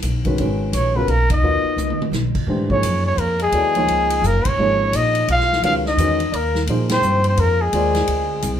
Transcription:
0.02 B1, hi-hat pedal, ride
0.25 D#3 G#3 C#4 F#4 B4, kick, ride
0.38 G#1 D#3 G#3 C#4 F#4 B4, ride
0.73 A#1 C#4 C#5, hi-hat pedal, ride
0.95 C#3 F#3 B3 F4 A#4 B4
1.07 B1 A#3 A#4, ride
1.30 D#4 D#5, kick, ride
1.42 D#2 F#3 B3 F4 A#4 D#5
1.64 muted upright bass stroke
1.76 C#2, hi-hat pedal, mid tom
1.90 mid tom
1.98 muted upright bass stroke, mid tom
2.11 B1, snare, hi-hat pedal
2.35 muted upright bass stroke, kick, crash
2.47 G#2 E3 A3 D4 G4 C5
2.70 F3 A#3 C#4 D#4 G#4 C#5, kick
2.82 F#2, hi-hat pedal, ride
3.05 C#4 C#5
3.17 F2 A#3 A#4, ride
3.39 G#3 G#4, ride
3.52 D#2 F#3 B3 E4 A4 D5, ride
3.75 F3 A#3 D#4 G#4 C#5, ride
3.87 C#2, ride
4.10 ride
4.22 F#1 A#3, hi-hat pedal
4.26 A#4
4.45 C#4 C#5, muted upright bass stroke, kick, ride
4.57 G#1 F3 A#3 D#4 G#4 C#5
4.93 A#1 D#4 D#5, hi-hat pedal, ride
5.15 ride
5.28 B1 F4 F5, ride
5.40 snare
5.52 snare
5.62 C#2 D#3 G#3 C#4 F4 F#4 B4 F5, ride
5.86 D#4 D#5, snare
5.97 E2 D#3 G#3 C#4 F#4 B4, hi-hat pedal, ride
6.20 ride
6.32 D#2 A#3 A#4, ride
6.55 snare
6.67 A#2 F3 A#3 D#4 G#4 C5, ride
6.89 C4 C5, snare, ride
7.02 G2, hi-hat pedal
7.24 C4, ride
7.28 C5
7.37 F2 A#3 A#4, ride
7.62 G#3 G#4
7.73 D#2 G#3 C4 F4 A#4 D5, ride
7.95 snare, ride
8.07 D2, ride
8.42 C2, hi-hat pedal, ride

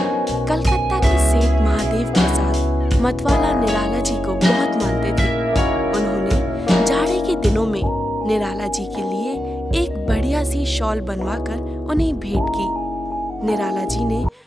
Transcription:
Already playing: F#3 B3 C#4 D#4 F#4 A#4 C5 G#5
0.00 C#5
0.27 B1, closed hi-hat
0.64 G#5, kick, closed hi-hat
1.00 C#2 G#3 B3 C#4 E4 G#4, kick, closed hi-hat
1.04 F#4 G#4 E5
1.41 closed hi-hat
1.78 B1, closed hi-hat
2.13 B3 C#4 E4, snare, closed hi-hat
2.18 C#2 F#4 B4
2.53 closed hi-hat
2.90 E1, kick, closed hi-hat
3.27 F#1 A#3 C#4 D#4 E4, kick, closed hi-hat
3.32 G#4
3.67 C#5, closed hi-hat
4.05 closed hi-hat
4.40 A3 A#3 C#4 D#4 E4 A#4, snare, closed hi-hat
4.44 A#3 E4 G#4 D#5, muted upright bass stroke
4.80 A#1, closed hi-hat
5.17 E5, kick, closed hi-hat
5.53 A#3 C#4 D#4, kick, closed hi-hat
5.57 F#1 E4 F#4 C#5
5.94 closed hi-hat
6.30 E1, kick, closed hi-hat
6.67 A#3 C#4 D#4, snare, closed hi-hat
6.71 F#1 E4 A#4
7.06 closed hi-hat
7.44 F#1, kick, closed hi-hat
7.80 G#1 B3 C#4 D#4 F#4 A#5, kick, closed hi-hat
7.86 A#4
8.20 G#5, closed hi-hat
8.57 G#5, closed hi-hat
8.78 F#5
8.93 B3 C#4 D#4 F#4 G#5, finger snap, closed hi-hat
8.98 A#4, muted upright bass stroke
9.32 C#2 F#5, closed hi-hat
9.70 C#5, kick, closed hi-hat
9.91 D#5
10.05 C#2 B3 D#4 E4 F#4, kick, closed hi-hat
10.10 G#4 C#5
10.46 closed hi-hat
10.84 B1, closed hi-hat
11.19 B3 D#4 E4 F#4, finger snap, closed hi-hat
11.24 C#2 G#4
11.59 closed hi-hat
11.96 E1, kick, closed hi-hat
12.32 A#3 C#4 D#4 E4, kick, closed hi-hat
12.36 F#1 G4 A#5
12.44 G#4
12.73 G#5, closed hi-hat
13.10 G#5, closed hi-hat
13.30 F#5
13.46 A#3 C#4 D#4 G#5, finger snap, closed hi-hat
13.50 E4 G4, muted upright bass stroke
13.58 G#4
13.86 A#1, closed hi-hat
14.23 kick, closed hi-hat

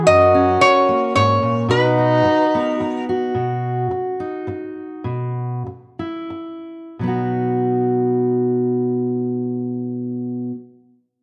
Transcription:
0.04 F#2 F#4 A#4 D#5
0.34 C#4
0.61 C#5, muted steel-string acoustic guitar stroke
0.89 A#3
1.15 G#2 C#5
1.42 A#2
1.68 B2 D#4 F#4 B4
1.99 D#4
2.25 muted steel-string acoustic guitar stroke
2.55 B3 A#4
2.80 muted steel-string acoustic guitar stroke
3.09 F#4
3.35 B2
3.91 muted steel-string acoustic guitar stroke
4.20 D#4
4.47 muted steel-string acoustic guitar stroke
5.04 B2
5.67 muted steel-string acoustic guitar stroke
5.99 E4
6.30 muted steel-string acoustic guitar stroke
6.99 B2 F#3
7.03 B3 D#4
7.08 F#4

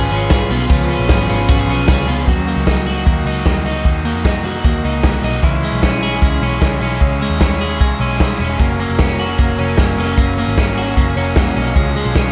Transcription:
Already playing: C#3 F3 G#3 C#4 F4 G#4 B4
0.11 G#1 G#3 C#4 F4 B4, open hi-hat
0.30 G#3 C#4 F4 G#4 B4, kick, snare, hi-hat pedal, ride, tambourine
0.50 B1 G#3 B3 C#4 F4 B4, open hi-hat, tambourine
0.69 C#2 C#3 F3 G#3 C#4 F4 B4, kick, hi-hat pedal, ride, tambourine
0.89 G#3 C#4 F4 B4, open hi-hat, tambourine
0.99 A#1
1.08 G#1 G#3 C#4 F4 G#4 B4, kick, snare, hi-hat pedal, ride, tambourine
1.27 G#1 G#3 C#4 F4 B4, open hi-hat, tambourine
1.48 G#1 C#3 F3 G#3 C#4 F4 F#4 B4, kick, hi-hat pedal, ride, tambourine
1.60 G#4
1.68 B1 G#3 C#4 F4 B4, open hi-hat, tambourine
1.86 C#2 G#3 C#4 F4 G#4 B4, kick, snare, hi-hat pedal, ride, tambourine
2.07 C#2 G#3 B3 C#4 F4 B4, open hi-hat, tambourine
2.27 D#2 D#3 F#3 A#3 D#4 F#4, kick, closed hi-hat
2.46 A#3 D#4 F#4, open hi-hat
2.56 C#2
2.66 D#3 A#3 D#4 F#4, kick, snare, closed hi-hat
2.86 A#3 D#4 F#4, open hi-hat
3.05 D#2 D#3 A#3 D#4 F#4, kick, closed hi-hat
3.25 C#2 A#3 D#4 F#4, open hi-hat
3.45 D#2 D#3 A#3 D#4 F#4, kick, snare, closed hi-hat
3.64 C#2 A#3 D#4 F#4, open hi-hat
3.85 D#2 D#3 A#3 D#4 F#4, kick, closed hi-hat
4.04 A#3 D#4 F#4, open hi-hat
4.15 F2
4.24 D#3 A#3 D#4 F#4, kick, snare
4.44 A#3 D#4 F#4, open hi-hat
4.64 D#2 D#3 A#3 D#4 F#4, kick, closed hi-hat
4.84 C#2 A#3 D#4 F#4, open hi-hat
5.03 D#3 A#3 D#4 F#4, kick, snare, closed hi-hat
5.23 B1 A#3 D#4 F#4, open hi-hat
5.43 C#2 C#3 E3 G#3 C#4 E4, kick, closed hi-hat
5.63 G#3 C#4 E4, open hi-hat
5.72 B1
5.82 C#3 G#3 C#4 E4, kick, snare, closed hi-hat
6.01 G#3 C#4 E4 G#4, open hi-hat
6.21 C#2 C#3 G#3 C#4 E4, kick, closed hi-hat
6.41 B1 G#3 C#4 E4, open hi-hat
6.59 C#2 C#3 G#3 C#4 E4, kick, snare, closed hi-hat
6.80 B1 G#3 C#4 E4, open hi-hat
7.00 C#2 C#3 G#3 C#4 E4, kick, closed hi-hat
7.19 G#3 C#4 E4, open hi-hat
7.30 D#2
7.39 C#3 G#3 C#4 E4, kick, snare, closed hi-hat
7.59 G#3 C#4 E4 G#4, open hi-hat
7.79 C#2 C#3 G#3 C#4 E4, kick, closed hi-hat
7.99 B1 G#3 C#4 E4, open hi-hat
8.19 C#3 G#3 C#4 E4, kick, snare, closed hi-hat
8.38 E1 G#3 C#4 E4, open hi-hat
8.59 F#1 F#2 C#3 F#3 A#3 C#4 F#4 A#4, kick, closed hi-hat
8.79 F#3 A#3 C#4, open hi-hat
8.89 F1
8.99 C#3 F#3 A#3 B3 C#4, kick, snare, closed hi-hat
9.09 C#4
9.18 F#3 A#3 C#4 F#4, open hi-hat
9.38 F#1 F#2 C#3 F#3 A#3 C#4, kick, closed hi-hat
9.58 F1 F#3 A#3 C#4, open hi-hat
9.77 F#1 C#3 F#3 A#3 C#4, kick, snare, closed hi-hat
9.97 F1 F#3 A#3 B3 C#4, open hi-hat
10.08 C#4
10.17 F#1 F#2 C#3 F#3 A#3 C#4, kick, closed hi-hat
10.37 F#3 A#3 C#4, open hi-hat
10.47 G#1
10.56 C#3 F#3 A#3 C#4, kick, snare, closed hi-hat
10.76 F#3 A#3 C#4 F#4, open hi-hat
10.95 F#1 F#2 C#3 F#3 A#3 C#4, kick, closed hi-hat
11.16 F1 F#3 A#3 C#4 A#5, open hi-hat
11.36 C#3 F#3 A#3 C#4 F#5, kick, snare, closed hi-hat
11.55 B1 F#3 A#3 C#4 D#5, open hi-hat
11.76 C#2 C#3 F3 G#3 C#4 F4 G#4, kick, closed hi-hat
11.95 F3 G#3 C#4, open hi-hat
12.05 B1
12.15 C#3 F3 G#3 C#4, kick, snare, closed hi-hat

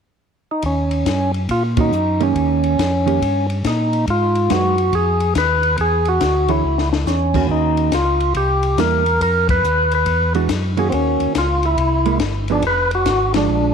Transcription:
0.51 D#4
0.62 D#2 C#4, kick, ride
0.91 ride
1.06 F#2, kick, snare, hi-hat pedal, ride
1.34 ride
1.49 A#2 F4, kick, ride
1.77 D#3 A#3 C#4 D#4 F#4, kick, ride
1.91 F#2, hi-hat pedal
2.20 D#3 A#3 C#4 G4, ride
2.35 D#2, kick, ride
2.64 ride
2.79 F2, kick, snare, hi-hat pedal, ride
3.06 D#3 A#3 C#4 G4, ride
3.21 G2, kick, ride
3.50 ride
3.64 A#2 D#4, kick, snare, hi-hat pedal, ride
3.93 ride
4.07 G#2 F4, kick, ride
4.35 ride
4.50 F#2 G#3 D#4 F#4 B4, kick, snare, hi-hat pedal, ride
4.78 ride
4.93 F2 G#4, kick, ride
5.20 ride
5.35 D#2 B4, kick, snare, hi-hat pedal, ride
5.63 ride
5.78 E2 G#4, kick, ride
6.05 F#4, ride
6.21 D2, kick, snare, hi-hat pedal, ride
6.48 E3 D4 E4 G#4 C#5, ride
6.64 C#2
6.78 snare
6.93 snare
7.06 E2 C#4, snare, hi-hat pedal
7.34 D#3 A#3 C#4 F#4, kick, crash
7.49 D#2 D#4, kick
7.77 ride
7.92 C#2 F4, kick, snare, hi-hat pedal, ride
8.20 ride
8.35 C2 G4, kick, ride
8.63 ride
8.78 E2 G3 A#3 E4 A#4, kick, snare, hi-hat pedal, ride
9.06 ride
9.20 F2 A#4, kick, ride
9.49 B4, kick, ride
9.63 D#2, hi-hat pedal
9.92 B4, ride
10.06 E2, kick, ride
10.35 E3 G#3 D4 F#4, ride
10.49 F#2, kick, snare, hi-hat pedal, ride
10.77 D#3 A#3 C#4 F#4 G#4, ride
10.90 D#2 C4, kick, ride
10.94 C#4
11.20 D#2, ride
11.35 C#2 F4, kick, snare, hi-hat pedal, ride
11.63 E4, ride
11.77 C2, kick, ride
12.06 G#3 A#3 E4, ride
12.20 G1, kick, snare, hi-hat pedal, ride
12.48 F3 B3 D#4 G#4, ride
12.52 D4
12.62 F1, kick, ride
12.67 B4
12.91 F#4, ride
13.06 G#1, kick, snare, hi-hat pedal, ride
13.34 F3 G#3 D4, snare, ride
13.48 A#1

